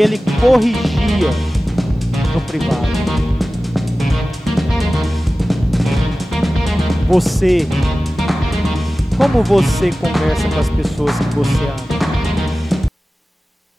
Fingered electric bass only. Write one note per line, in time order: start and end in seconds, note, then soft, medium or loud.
0.74 0.81 D#2 medium
0.85 1.48 D#2 medium
1.67 2.29 A#1 medium
2.60 2.67 D#2 medium
2.71 3.34 D#2 medium
3.54 4.16 A#1 loud
4.47 4.53 D#2 loud
4.57 5.20 D#2 medium
5.39 6.02 A#1 loud
6.32 6.39 D#2 loud
6.43 7.13 D#2 medium
7.13 7.41 A#1 medium
7.49 7.55 A#1 medium
7.60 8.11 D#2 medium
8.19 8.25 D#2 loud
8.29 8.92 D#2 medium
9.12 9.74 A#1 loud
10.05 10.11 D#2 loud
10.15 10.79 D#2 medium
10.98 11.60 A#1 loud
11.91 11.97 D#2 loud
12.01 12.65 D#2 medium
12.84 12.88 A#1 loud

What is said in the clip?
ele corrigia no privado. Você Como você conversa com as pessoas que você ama?